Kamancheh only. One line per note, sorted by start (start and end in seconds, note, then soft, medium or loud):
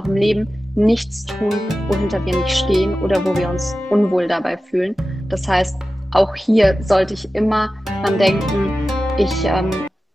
1.28 1.70 G3 medium
1.69 2.32 E4 medium
2.30 2.67 C4 medium
2.65 2.74 F4 medium
2.72 3.15 E4 medium
3.13 3.34 D4 medium
3.34 4.54 C4 medium
7.86 8.09 G3 medium
8.08 8.26 A3 medium
8.27 8.47 E4 medium
8.48 8.91 D4 medium
8.90 9.32 C4 medium
9.31 9.73 E4 medium
9.71 9.88 D4 medium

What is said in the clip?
auch im Leben, nichts tun, wohinter wir nicht stehen oder wo wir uns unwohl dabei fühlen. Das heißt, auch hier sollte ich immer dran denken, ich ähm,